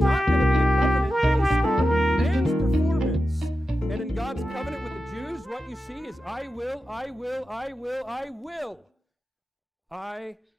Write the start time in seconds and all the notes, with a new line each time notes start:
0.00 C2 G4
0.15 muted fretless electric bass stroke
0.27 D#2 G3 C4 D#4 F4 A#4
0.41 C2
0.55 D#4
0.82 C4
1.09 A#4, muted fretless electric bass stroke
1.23 C2 D#4
1.40 G4
1.50 A#1 D4
1.64 G3 C4 D#4 F4 A4, muted fretless electric bass stroke
1.78 D#2 C4 A#4
1.91 G3 C4 D#4 F4 A#4
2.18 D#2 A#3
2.34 C4
2.45 D#3 G3 C4 D#4 F4 A#4
2.60 A#1
2.73 D#2 D#4
3.01 A#1 C4
3.14 D#2
3.42 D#4
3.69 A#1 D4
3.81 G3 C4 D#4 F4 A4
3.96 C4
4.09 A1 G3 C4 D#4 F4 A#4
4.35 D2 G3 B3 C4 E4 F4 A4
4.50 C4, muted fretless electric bass stroke
4.63 D2
4.77 C2
4.91 E4
5.19 C4
5.45 C5
5.59 C2 E4
5.72 A4
5.86 A1 D4
5.99 G3 C4 E4 F4 A4 B4
6.13 D2 C4 C5
6.27 G3 C4 E4 F4 C5
6.54 D2 B3
6.68 C4
6.81 C2 G3 C4 D4 E4 B4
6.96 G2
7.08 C2 E4
7.35 G2 C4
7.50 C2
7.77 E4
8.04 G2 D4
8.17 G3 C4 D4 E4 B4 D5
8.32 C4
8.45 E2 G3 C4 D4 E4 B4 E5
8.72 G2 B3 G5
8.86 C4